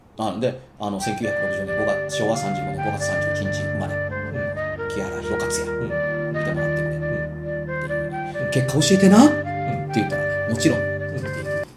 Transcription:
0.99 ambient pad G2 D3 A3 G4, flute G5
1.22 flute D5
1.66 flute D5
2.11 flute D5
2.33 flute F5
2.77 ambient pad A4, flute G5
2.99 flute D5
3.44 flute D5
3.88 flute D5
4.10 flute C5
4.33 flute D5
4.55 ambient pad D#2 D#3 G3 F4, flute D#5
4.77 flute A#4
5.22 flute A#4
5.66 flute A#4
5.89 flute D5
6.34 flute D#5
6.55 flute D5
7.00 flute D5
7.44 flute D5
7.67 flute C5
7.89 flute D5
8.11 ambient pad G2 D3 A3 G4, flute G5
8.33 flute D5
8.78 flute D5
9.22 flute D5
9.44 flute F5
9.88 flute G5
10.10 flute D5
10.55 flute D5
10.99 flute D5
11.22 flute C5
11.44 flute D5

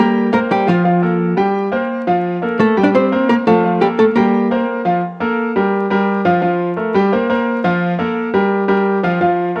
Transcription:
Already playing: grand piano G3 G4 G5
0.00 hollow-body jazz guitar A#3 A#4
0.33 grand piano A#3 A#4 C5, hollow-body jazz guitar A#3 A#4
0.51 hollow-body jazz guitar G3 G4
0.67 grand piano F3 F4 F5, hollow-body jazz guitar F3 F4
0.84 grand piano F3 F4 F5
1.02 grand piano A#3 A4 A#4
1.37 grand piano G3 G4 G5
1.72 grand piano A#3 A#4 C5
2.07 grand piano F3 F4 F5
2.42 grand piano A#3 A4 A#4
2.60 hollow-body jazz guitar A3 A4
2.77 grand piano G3 G4 G5
2.83 hollow-body jazz guitar D4 D5
2.94 hollow-body jazz guitar C4 C5
3.12 grand piano A#3 A#4 C5
3.29 hollow-body jazz guitar A#3 A#4
3.47 grand piano F3 F4 F5, hollow-body jazz guitar A3 A4
3.64 grand piano F3 F4 F5
3.81 hollow-body jazz guitar G3 G4, grand piano A#3 A4 A#4
3.99 hollow-body jazz guitar A3 A4
4.16 grand piano G3 G4 G5, hollow-body jazz guitar A#3 A#4
4.51 grand piano A#3 A#4 C5
4.85 grand piano F3 F4 F5
5.20 grand piano A#3 A4 A#4
5.56 grand piano G3 G4 A#4
5.90 grand piano G3 G4 A#4
6.25 grand piano F3 F4 F5
6.42 grand piano F3 F4 F5
6.76 grand piano A3 A4 A#4
6.94 grand piano G3 G4 G5
7.12 grand piano A#3 A#4 C5
7.29 grand piano A#3 A#4 C5
7.64 grand piano F3 F4 F5
7.99 grand piano A#3 A4 A#4
8.34 grand piano G3 G4 A#4
8.68 grand piano G3 G4 A#4
9.03 grand piano F3 F4 F5
9.21 grand piano F3 F4 F5
9.55 grand piano A3 A4 A#4

